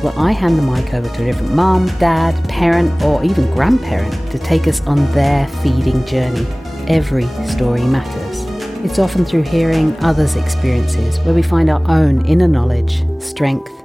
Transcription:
Already playing: A#1 G#3 A#3 C#4 F4 G#4 A#4 C#5
0.06 A#3, closed hi-hat, shaker
0.20 A#3 C#4 F4 G#4 A#4, kick, closed hi-hat, shaker
0.34 closed hi-hat, shaker
0.48 A#1 A#3 C#4 F4 G#4 A#4 D#5, open hi-hat, shaker
0.62 closed hi-hat, shaker
0.76 A#3 C#4 F4 G#4 A#4, kick, clap, closed hi-hat, shaker
0.90 closed hi-hat, shaker
1.04 A#1 A#3 C#4 F4 G#4 A#4 D#5, muted clean electric guitar stroke, open hi-hat, shaker
1.18 A#3, closed hi-hat, shaker
1.32 D#3 A#3 C#4 D#4 F#4 A#4 D#5, kick, closed hi-hat, shaker
1.46 closed hi-hat, shaker
1.60 D#2 A#3 C#4 D#4 F#4 A#4, muted clean electric guitar stroke, open hi-hat, shaker
1.74 C#4 D#4 F#5, closed hi-hat, shaker
1.88 A#3 C#4 D#4 F#4 A#4, kick, clap, closed hi-hat, shaker
2.02 F#3 D#4, closed hi-hat, shaker
2.16 D#2 A#3 C#4 D#4 F#4 C#5 D#5 F#5, muted clean electric guitar stroke, open hi-hat, shaker
2.30 C#4, closed hi-hat, shaker
2.44 A#3 C#4 D#4 F#4 A#4, kick, closed hi-hat, shaker
2.59 D#4, closed hi-hat, shaker
2.72 D#2 A#3 C#4 D#4 F#4 A#4 D#5, open hi-hat, shaker
2.86 F#3, closed hi-hat, shaker
3.00 A#3 C#4 D#4 F#4 A#4 D#5, kick, clap, closed hi-hat, shaker
3.14 C#5, closed hi-hat, shaker
3.28 D#2 A#3 C#4 D#4 F#4 A#4 C#5, muted clean electric guitar stroke, open hi-hat, shaker
3.43 C#4 D#4, closed hi-hat, shaker
3.57 A#3 B3 D#4 F#4 A#4 B4 D#5, kick, closed hi-hat, shaker
3.71 closed hi-hat, shaker
3.85 D#2 A#3 B3 D#4 F#4 A#4, muted clean electric guitar stroke, open hi-hat, shaker
3.99 A#3 D#4 D#5, closed hi-hat, shaker
4.12 A#3 B3 D#4 F#4 B4, kick, clap, closed hi-hat, shaker
4.27 A#3 D#4, closed hi-hat, shaker
4.41 D#2 A#3 B3 D#4 F#4 A#4 C#5 D#5, muted clean electric guitar stroke, open hi-hat, shaker
4.55 C#4, closed hi-hat, shaker
4.69 A#3 B3 D#4 F#4 A#4, kick, closed hi-hat, shaker
4.83 D#4, closed hi-hat, shaker
4.97 D#2 A#3 B3 C#4 D#4 F#4 A#4 D#5, open hi-hat, shaker
5.11 A#3, closed hi-hat, shaker
5.25 A#3 B3 D#4 F#4 A#4 D#5, kick, clap, closed hi-hat, shaker
5.39 B4, closed hi-hat, shaker
5.53 D#2 A#3 B3 D#4 F#4 A#4 D#5, muted clean electric guitar stroke, open hi-hat, shaker
5.67 C#4 D#4, closed hi-hat, shaker
5.81 C#3 G#3 B3 C#4 F4 G#4 D#5 F5, kick, closed hi-hat, shaker
5.95 closed hi-hat, shaker
6.09 C#2 G#3 B3 C#4 F4 G#4, muted clean electric guitar stroke, open hi-hat, shaker
6.23 B3 F4 F5, closed hi-hat, shaker
6.37 G#3 B3 C#4 F4 G#4, kick, clap, closed hi-hat, shaker
6.51 B3 D#4, closed hi-hat, shaker
6.65 C#2 G#3 B3 C#4 F4 G#4 F5, muted clean electric guitar stroke, open hi-hat, shaker
6.79 C#4, closed hi-hat, shaker
6.93 G#3 B3 C#4 F4 B4, kick, closed hi-hat, shaker
7.07 F4, closed hi-hat, shaker
7.21 C#2 G#3 B3 C#4 F4 G#4 D#5, open hi-hat, shaker
7.35 B3, closed hi-hat, shaker
7.49 G#3 B3 C#4 F4 G#4 F5, kick, clap, closed hi-hat, shaker
7.63 C#5, closed hi-hat, shaker
7.77 C#2 G#3 B3 C#4 F4 A#4 C#5, muted clean electric guitar stroke, open hi-hat, shaker
7.91 C#4 F4, closed hi-hat, shaker
8.05 G#3 A#3 C#4 F4 G#4 A#4 G#5, closed hi-hat, shaker
8.19 closed hi-hat, shaker
8.33 A#1 G#3 A#3 C#4 F4 G#4, muted clean electric guitar stroke, open hi-hat, shaker
8.47 G#3 G#4 D#5, closed hi-hat, shaker
8.61 G#3 A#3 C#4 F4 G#4, clap, closed hi-hat, shaker
8.75 A#3 D#4, closed hi-hat, shaker
8.89 A#1 G#3 A#3 C#4 F4 G#4 C#5 G#5, muted clean electric guitar stroke, open hi-hat, shaker
9.03 C#4, closed hi-hat, shaker
9.17 G#3 A#3 C#4 F4 G#4 A#4, closed hi-hat, shaker
9.31 G#4, closed hi-hat, shaker
9.45 A#1 G#3 A#3 C#4 F4 G#4 D#5, open hi-hat, shaker
9.59 A#3, closed hi-hat, shaker
9.73 G#3 A#3 C#4 F4 G#4 G#5, clap, closed hi-hat, shaker
9.87 C#5, closed hi-hat, shaker
9.96 C#4
10.00 D#2 D#3 A#3 C#4 D#4 F#4 D#5, kick, clap, crash
10.07 F#4

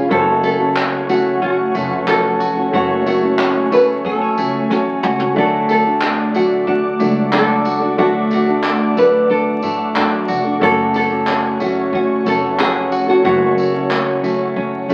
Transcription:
Already playing: F3 G#3 C#4 F4 G#4
0.09 F#1 F#3 A3 C#4 F#4 A4 C#5 F#5 C#6, kick
0.13 C5
0.19 C#5
0.43 A3 A4, tambourine
0.60 C#4 F#4 A4
0.76 C#4, clap
1.09 F#3 A3 C#4 F#4 A4, tambourine
1.42 C#4 F#4, kick
1.74 F1 F#3 A3 C#4 F#4 A4, tambourine
2.07 F#3 C#4 F#4 A4, clap
2.40 F#4, tambourine
2.57 C#4 F#4 A4
2.71 F#1 F#3 A3 C#4 F#4 A4 C#5 G#5, kick
3.06 A3 F#4, tambourine
3.22 C#4 F#4 A4
3.39 C#4, clap
3.71 F#3 A3 C#4 F#4 A4 B4, tambourine
4.05 B3 A4, kick
4.21 C#4
4.37 C#2 F#3 A3 C#4 F#4 A4, tambourine
4.69 A1 F#3 A3 C#4 F#4 G#4 C#5, snare
4.73 A4
5.03 C#2 F#4, mid tom
5.19 C#4 F#4 A4, floor tom
5.34 D2 D3 F#3 A3 D4 F#4 D5 F#5 D6, kick
5.38 A4
5.69 A3 A4, tambourine
5.87 D4 F#4
6.01 D4 G#4, clap
6.34 F#3 A3 D4 F#4 A4, tambourine
6.67 D4 F#4, kick
7.00 C#2 F#3 A3 D4 F#4 A4, tambourine
7.32 F#3 D4 F#4 A4, clap
7.65 F#4, tambourine
7.81 D4 F#4 G#4 A4
7.97 D2 D3 F#3 A3 D4 F#4 A4, kick
8.01 D5
8.31 A3 F#4, tambourine
8.47 D4 F#4 A4
8.63 D4, clap
8.97 F#3 A3 D4 F#4 A4 B4, tambourine
9.30 D4 A4, kick
9.62 A2 F#3 A3 D4 F#4 A4, tambourine
9.95 F#2 F#3 D4 F#4 A4, clap
10.28 F1 F#4, tambourine
10.45 D4 F#4 A4
10.59 F#1 F#3 A3 C#4 F#4 A4 C#5 C#6, kick
10.94 A3 A4, tambourine
11.12 C#4 F#4
11.27 C#4 G#4, clap
11.60 F#3 A3 C#4 F#4 A4, tambourine
11.93 C#4 F#4, kick
12.25 F1 F#3 A3 C#4 F#4 A4, tambourine
12.58 F#3 C#4 F#4 G#4, clap
12.92 F#4, tambourine
13.07 C#4 F#4 A4
13.23 F#1 F#3 A3 C#4 F#4 A4, kick
13.27 C#5
13.58 A3, tambourine
13.73 C#4 F#4 A4
13.91 C#4, clap
14.22 F#3 A3 C#4 F#4 A4, tambourine
14.56 C#4, kick
14.88 C#2 F#3 A3 C#4 F#4, tambourine

